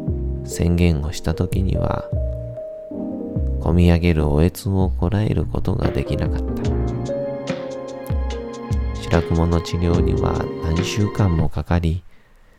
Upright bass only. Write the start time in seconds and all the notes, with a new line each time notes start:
0.08 C2
2.13 A#1
3.37 C2
5.42 A#1
6.48 A1
6.65 A#1
8.71 G#1
9.95 A#1